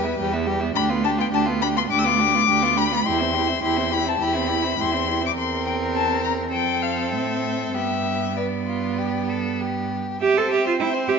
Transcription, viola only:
0, 0, Header, 1, 2, 480
1, 0, Start_track
1, 0, Key_signature, 0, "major"
1, 0, Tempo, 576369
1, 633, Time_signature, 4, 2, 24, 8
1, 5439, Tempo, 613497
1, 8319, Tempo, 580271
1, 9121, End_track
2, 0, Start_track
2, 0, Title_t, "Viola"
2, 0, Program_c, 0, 41
2, 37, Note_on_c, 0, 59, 49
2, 149, Note_off_c, 0, 59, 0
2, 154, Note_on_c, 0, 55, 54
2, 280, Note_on_c, 0, 59, 49
2, 292, Note_off_c, 0, 55, 0
2, 390, Note_on_c, 0, 55, 53
2, 403, Note_off_c, 0, 59, 0
2, 519, Note_on_c, 0, 59, 52
2, 531, Note_off_c, 0, 55, 0
2, 625, Note_off_c, 0, 59, 0
2, 630, Note_on_c, 0, 62, 59
2, 750, Note_on_c, 0, 59, 52
2, 762, Note_off_c, 0, 62, 0
2, 868, Note_on_c, 0, 62, 53
2, 880, Note_off_c, 0, 59, 0
2, 988, Note_on_c, 0, 59, 53
2, 1000, Note_off_c, 0, 62, 0
2, 1104, Note_off_c, 0, 59, 0
2, 1109, Note_on_c, 0, 62, 55
2, 1230, Note_on_c, 0, 59, 48
2, 1243, Note_off_c, 0, 62, 0
2, 1354, Note_on_c, 0, 62, 50
2, 1366, Note_off_c, 0, 59, 0
2, 1471, Note_on_c, 0, 59, 49
2, 1484, Note_off_c, 0, 62, 0
2, 1582, Note_off_c, 0, 59, 0
2, 1587, Note_on_c, 0, 62, 58
2, 1701, Note_on_c, 0, 59, 52
2, 1714, Note_off_c, 0, 62, 0
2, 1829, Note_on_c, 0, 62, 54
2, 1842, Note_off_c, 0, 59, 0
2, 1950, Note_on_c, 0, 59, 49
2, 1963, Note_off_c, 0, 62, 0
2, 2068, Note_off_c, 0, 59, 0
2, 2073, Note_on_c, 0, 62, 55
2, 2186, Note_on_c, 0, 59, 48
2, 2198, Note_off_c, 0, 62, 0
2, 2306, Note_on_c, 0, 62, 51
2, 2318, Note_off_c, 0, 59, 0
2, 2428, Note_on_c, 0, 59, 51
2, 2440, Note_off_c, 0, 62, 0
2, 2543, Note_off_c, 0, 59, 0
2, 2548, Note_on_c, 0, 64, 56
2, 2670, Note_on_c, 0, 60, 50
2, 2682, Note_off_c, 0, 64, 0
2, 2787, Note_on_c, 0, 64, 49
2, 2799, Note_off_c, 0, 60, 0
2, 2909, Note_on_c, 0, 60, 50
2, 2921, Note_off_c, 0, 64, 0
2, 3017, Note_off_c, 0, 60, 0
2, 3022, Note_on_c, 0, 64, 54
2, 3141, Note_on_c, 0, 60, 46
2, 3154, Note_off_c, 0, 64, 0
2, 3267, Note_on_c, 0, 64, 47
2, 3279, Note_off_c, 0, 60, 0
2, 3383, Note_on_c, 0, 60, 48
2, 3396, Note_off_c, 0, 64, 0
2, 3499, Note_off_c, 0, 60, 0
2, 3504, Note_on_c, 0, 64, 53
2, 3627, Note_on_c, 0, 60, 48
2, 3639, Note_off_c, 0, 64, 0
2, 3742, Note_on_c, 0, 64, 48
2, 3755, Note_off_c, 0, 60, 0
2, 3866, Note_on_c, 0, 60, 44
2, 3879, Note_off_c, 0, 64, 0
2, 3985, Note_off_c, 0, 60, 0
2, 3990, Note_on_c, 0, 64, 48
2, 4111, Note_on_c, 0, 60, 44
2, 4123, Note_off_c, 0, 64, 0
2, 4236, Note_on_c, 0, 64, 47
2, 4248, Note_off_c, 0, 60, 0
2, 4355, Note_on_c, 0, 60, 47
2, 4368, Note_off_c, 0, 64, 0
2, 4474, Note_off_c, 0, 60, 0
2, 4480, Note_on_c, 0, 60, 57
2, 5411, Note_off_c, 0, 60, 0
2, 5445, Note_on_c, 0, 60, 53
2, 6392, Note_on_c, 0, 59, 44
2, 6403, Note_off_c, 0, 60, 0
2, 6880, Note_off_c, 0, 59, 0
2, 6883, Note_on_c, 0, 59, 48
2, 8137, Note_off_c, 0, 59, 0
2, 8318, Note_on_c, 0, 60, 59
2, 9121, Note_off_c, 0, 60, 0
2, 9121, End_track
0, 0, End_of_file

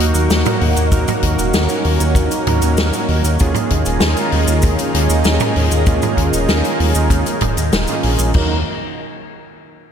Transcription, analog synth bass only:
0, 0, Header, 1, 2, 480
1, 0, Start_track
1, 0, Key_signature, -6, "minor"
1, 0, Tempo, 618557
1, 716, Time_signature, 4, 2, 24, 8
1, 7693, End_track
2, 0, Start_track
2, 0, Title_t, "Analog synth bass"
2, 0, Program_c, 0, 38
2, 0, Note_on_c, 0, 39, 98
2, 102, Note_off_c, 0, 39, 0
2, 116, Note_on_c, 0, 39, 85
2, 222, Note_off_c, 0, 39, 0
2, 237, Note_on_c, 0, 39, 102
2, 342, Note_off_c, 0, 39, 0
2, 477, Note_on_c, 0, 39, 98
2, 582, Note_off_c, 0, 39, 0
2, 597, Note_on_c, 0, 39, 81
2, 702, Note_off_c, 0, 39, 0
2, 714, Note_on_c, 0, 39, 105
2, 820, Note_off_c, 0, 39, 0
2, 955, Note_on_c, 0, 39, 94
2, 1061, Note_off_c, 0, 39, 0
2, 1076, Note_on_c, 0, 27, 81
2, 1181, Note_off_c, 0, 27, 0
2, 1196, Note_on_c, 0, 39, 103
2, 1301, Note_off_c, 0, 39, 0
2, 1435, Note_on_c, 0, 39, 96
2, 1541, Note_off_c, 0, 39, 0
2, 1556, Note_on_c, 0, 39, 82
2, 1661, Note_off_c, 0, 39, 0
2, 1669, Note_on_c, 0, 39, 106
2, 1778, Note_off_c, 0, 39, 0
2, 1917, Note_on_c, 0, 39, 98
2, 2022, Note_off_c, 0, 39, 0
2, 2036, Note_on_c, 0, 39, 84
2, 2142, Note_off_c, 0, 39, 0
2, 2155, Note_on_c, 0, 39, 104
2, 2261, Note_off_c, 0, 39, 0
2, 2396, Note_on_c, 0, 39, 96
2, 2501, Note_off_c, 0, 39, 0
2, 2516, Note_on_c, 0, 39, 83
2, 2621, Note_off_c, 0, 39, 0
2, 2644, Note_on_c, 0, 39, 104
2, 2745, Note_off_c, 0, 39, 0
2, 2879, Note_on_c, 0, 39, 98
2, 2983, Note_off_c, 0, 39, 0
2, 2996, Note_on_c, 0, 27, 82
2, 3101, Note_off_c, 0, 27, 0
2, 3116, Note_on_c, 0, 39, 105
2, 3221, Note_off_c, 0, 39, 0
2, 3356, Note_on_c, 0, 39, 97
2, 3461, Note_off_c, 0, 39, 0
2, 3476, Note_on_c, 0, 39, 84
2, 3581, Note_off_c, 0, 39, 0
2, 3596, Note_on_c, 0, 39, 106
2, 3701, Note_off_c, 0, 39, 0
2, 3836, Note_on_c, 0, 39, 97
2, 3941, Note_off_c, 0, 39, 0
2, 3956, Note_on_c, 0, 39, 83
2, 4061, Note_off_c, 0, 39, 0
2, 4077, Note_on_c, 0, 39, 104
2, 4182, Note_off_c, 0, 39, 0
2, 4317, Note_on_c, 0, 39, 97
2, 4422, Note_off_c, 0, 39, 0
2, 4436, Note_on_c, 0, 39, 84
2, 4542, Note_off_c, 0, 39, 0
2, 4554, Note_on_c, 0, 39, 107
2, 4660, Note_off_c, 0, 39, 0
2, 4791, Note_on_c, 0, 39, 98
2, 4899, Note_off_c, 0, 39, 0
2, 4916, Note_on_c, 0, 27, 81
2, 5021, Note_off_c, 0, 27, 0
2, 5037, Note_on_c, 0, 39, 104
2, 5142, Note_off_c, 0, 39, 0
2, 5277, Note_on_c, 0, 39, 96
2, 5382, Note_off_c, 0, 39, 0
2, 5396, Note_on_c, 0, 39, 85
2, 5502, Note_off_c, 0, 39, 0
2, 5511, Note_on_c, 0, 39, 106
2, 5619, Note_off_c, 0, 39, 0
2, 5754, Note_on_c, 0, 27, 97
2, 5860, Note_off_c, 0, 27, 0
2, 5877, Note_on_c, 0, 39, 82
2, 5982, Note_off_c, 0, 39, 0
2, 5997, Note_on_c, 0, 27, 104
2, 6102, Note_off_c, 0, 27, 0
2, 6237, Note_on_c, 0, 34, 94
2, 6342, Note_off_c, 0, 34, 0
2, 6357, Note_on_c, 0, 34, 85
2, 6462, Note_off_c, 0, 34, 0
2, 6478, Note_on_c, 0, 39, 101
2, 6701, Note_off_c, 0, 39, 0
2, 7693, End_track
0, 0, End_of_file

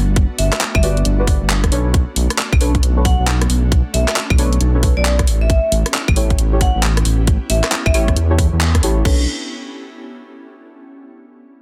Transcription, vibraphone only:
0, 0, Header, 1, 2, 480
1, 0, Start_track
1, 0, Key_signature, 2, "minor"
1, 0, Tempo, 444444
1, 177, Time_signature, 4, 2, 24, 8
1, 12541, End_track
2, 0, Start_track
2, 0, Title_t, "Vibraphone"
2, 0, Program_c, 0, 11
2, 416, Note_on_c, 0, 76, 93
2, 594, Note_off_c, 0, 76, 0
2, 808, Note_on_c, 0, 76, 88
2, 865, Note_off_c, 0, 76, 0
2, 897, Note_on_c, 0, 76, 73
2, 995, Note_off_c, 0, 76, 0
2, 3293, Note_on_c, 0, 78, 93
2, 3472, Note_off_c, 0, 78, 0
2, 4254, Note_on_c, 0, 76, 94
2, 4433, Note_off_c, 0, 76, 0
2, 5367, Note_on_c, 0, 74, 100
2, 5500, Note_off_c, 0, 74, 0
2, 5847, Note_on_c, 0, 76, 95
2, 6176, Note_off_c, 0, 76, 0
2, 7137, Note_on_c, 0, 78, 95
2, 7314, Note_off_c, 0, 78, 0
2, 8099, Note_on_c, 0, 76, 92
2, 8275, Note_off_c, 0, 76, 0
2, 8485, Note_on_c, 0, 76, 88
2, 8544, Note_off_c, 0, 76, 0
2, 8574, Note_on_c, 0, 76, 72
2, 8673, Note_off_c, 0, 76, 0
2, 12541, End_track
0, 0, End_of_file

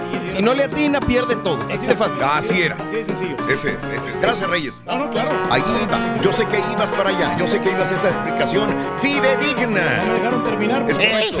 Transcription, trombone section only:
0, 0, Header, 1, 2, 480
1, 0, Start_track
1, 0, Key_signature, -6, "minor"
1, 0, Tempo, 294985
1, 692, Time_signature, 4, 2, 24, 8
1, 17919, End_track
2, 0, Start_track
2, 0, Title_t, "Trombone section"
2, 0, Program_c, 0, 61
2, 7913, Note_on_c, 0, 53, 96
2, 7928, Note_on_c, 0, 50, 71
2, 8132, Note_off_c, 0, 53, 0
2, 8140, Note_off_c, 0, 50, 0
2, 8153, Note_on_c, 0, 51, 91
2, 8164, Note_on_c, 0, 46, 74
2, 8595, Note_off_c, 0, 51, 0
2, 8601, Note_off_c, 0, 46, 0
2, 8626, Note_on_c, 0, 54, 103
2, 8645, Note_on_c, 0, 51, 81
2, 9294, Note_off_c, 0, 54, 0
2, 9305, Note_off_c, 0, 51, 0
2, 9353, Note_on_c, 0, 56, 107
2, 9379, Note_on_c, 0, 53, 80
2, 9459, Note_off_c, 0, 56, 0
2, 9479, Note_off_c, 0, 53, 0
2, 9588, Note_on_c, 0, 58, 117
2, 9608, Note_on_c, 0, 54, 90
2, 10032, Note_off_c, 0, 58, 0
2, 10042, Note_off_c, 0, 54, 0
2, 10059, Note_on_c, 0, 54, 105
2, 10088, Note_on_c, 0, 49, 80
2, 10540, Note_off_c, 0, 54, 0
2, 10547, Note_on_c, 0, 56, 113
2, 10555, Note_off_c, 0, 49, 0
2, 10571, Note_on_c, 0, 53, 86
2, 11245, Note_off_c, 0, 56, 0
2, 11264, Note_on_c, 0, 56, 104
2, 11275, Note_off_c, 0, 53, 0
2, 11295, Note_on_c, 0, 53, 81
2, 11371, Note_off_c, 0, 56, 0
2, 11395, Note_off_c, 0, 53, 0
2, 11504, Note_on_c, 0, 53, 90
2, 11526, Note_on_c, 0, 50, 76
2, 11725, Note_off_c, 0, 53, 0
2, 11737, Note_off_c, 0, 50, 0
2, 11749, Note_on_c, 0, 53, 98
2, 11770, Note_on_c, 0, 50, 81
2, 11968, Note_off_c, 0, 53, 0
2, 11977, Note_on_c, 0, 51, 97
2, 11979, Note_off_c, 0, 50, 0
2, 11999, Note_on_c, 0, 46, 80
2, 12424, Note_off_c, 0, 51, 0
2, 12435, Note_off_c, 0, 46, 0
2, 12456, Note_on_c, 0, 54, 106
2, 12483, Note_on_c, 0, 51, 84
2, 13125, Note_off_c, 0, 54, 0
2, 13140, Note_off_c, 0, 51, 0
2, 13175, Note_on_c, 0, 56, 106
2, 13205, Note_on_c, 0, 53, 82
2, 13399, Note_off_c, 0, 56, 0
2, 13415, Note_off_c, 0, 53, 0
2, 13417, Note_on_c, 0, 58, 109
2, 13447, Note_on_c, 0, 54, 84
2, 13896, Note_off_c, 0, 58, 0
2, 13900, Note_on_c, 0, 56, 94
2, 13911, Note_off_c, 0, 54, 0
2, 13934, Note_on_c, 0, 49, 84
2, 14374, Note_on_c, 0, 54, 94
2, 14377, Note_off_c, 0, 56, 0
2, 14394, Note_off_c, 0, 49, 0
2, 14399, Note_on_c, 0, 51, 77
2, 14820, Note_off_c, 0, 54, 0
2, 14833, Note_off_c, 0, 51, 0
2, 14854, Note_on_c, 0, 56, 109
2, 14886, Note_on_c, 0, 53, 86
2, 15333, Note_off_c, 0, 56, 0
2, 15349, Note_off_c, 0, 53, 0
2, 15577, Note_on_c, 0, 53, 91
2, 15593, Note_on_c, 0, 50, 74
2, 15683, Note_off_c, 0, 53, 0
2, 15696, Note_off_c, 0, 50, 0
2, 15813, Note_on_c, 0, 51, 86
2, 15831, Note_on_c, 0, 46, 67
2, 16258, Note_off_c, 0, 51, 0
2, 16268, Note_off_c, 0, 46, 0
2, 16306, Note_on_c, 0, 54, 101
2, 16326, Note_on_c, 0, 51, 73
2, 16968, Note_off_c, 0, 54, 0
2, 16978, Note_off_c, 0, 51, 0
2, 17022, Note_on_c, 0, 56, 94
2, 17038, Note_on_c, 0, 53, 80
2, 17255, Note_off_c, 0, 56, 0
2, 17259, Note_on_c, 0, 58, 103
2, 17263, Note_off_c, 0, 53, 0
2, 17283, Note_on_c, 0, 54, 79
2, 17732, Note_off_c, 0, 54, 0
2, 17734, Note_off_c, 0, 58, 0
2, 17751, Note_on_c, 0, 54, 84
2, 17769, Note_on_c, 0, 49, 68
2, 17919, Note_off_c, 0, 49, 0
2, 17919, Note_off_c, 0, 54, 0
2, 17919, End_track
0, 0, End_of_file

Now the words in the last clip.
y el dinero si no le sí. atina, pierde todo. Así de fácil. Así era. Así de sencillo. sí. Ese es, ese es. Gracias, Reyes. No, no, claro. ahí ibas. explicando. Yo sé que ibas para allá. Yo sé que ibas a esa explicación fidedigna. No me dejaron terminar. Es pero correcto.